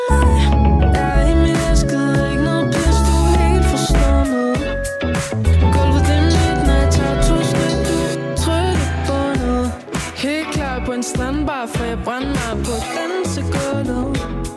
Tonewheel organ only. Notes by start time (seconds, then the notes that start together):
0.09 C#3 G#3 E4 C#5
1.13 C#3 G#3 E4 C#5
2.85 C#3 G#3 E4 E5
3.89 C#3 G#3 E4 C#5
5.61 E3 B3 G4 C#5
6.65 E3 B3 G4 C#5
8.37 E3 B3 G4 G5
9.41 E3 B3 G4 C#5
10.10 E3 B3 G4 F#5
10.79 E3 B3 G4 B4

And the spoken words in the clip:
mig. Er i mit elskede og ikke noget pis Du er helt forstummet Gulvet det er mit, når jeg tager to skridt Du trykker bundet. Helt klar på en strandbar For jeg brænder på dansegulvet